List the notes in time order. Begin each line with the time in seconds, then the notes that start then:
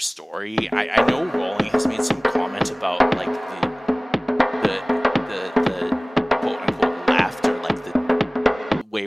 0.58 kick
0.72 djembe tone
0.97 djembe slap
1.08 kick, djembe tone
1.34 djembe tone
1.60 kick
1.74 djembe tone
1.85 djembe bass
1.99 djembe tone
2.10 kick
2.25 djembe slap
2.35 djembe tone
2.61 kick, djembe tone
3.00 djembe slap, djembe tone
3.12 kick
3.27 djembe tone
3.63 kick, djembe tone
3.88 djembe tone, djembe bass
4.14 kick
4.28 djembe tone
4.39 djembe slap, djembe bass
4.53 djembe tone
4.65 kick
4.89 djembe tone
5.05 djembe slap
5.15 kick, djembe tone
5.56 djembe tone
5.66 kick
5.81 djembe tone
5.92 djembe bass
6.17 kick, djembe tone
6.31 djembe slap
6.43 djembe tone
6.68 kick
6.82 djembe slap, djembe tone
7.08 djembe slap, djembe tone
7.19 kick
7.44 djembe tone
7.70 kick, djembe tone
7.95 djembe bass
8.09 djembe tone
8.21 kick
8.35 djembe tone
8.46 djembe slap, djembe bass
8.72 kick, muted conga, high conga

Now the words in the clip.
story. I, I know Rowling has made some comment about like the the the the quote unquote left or like the way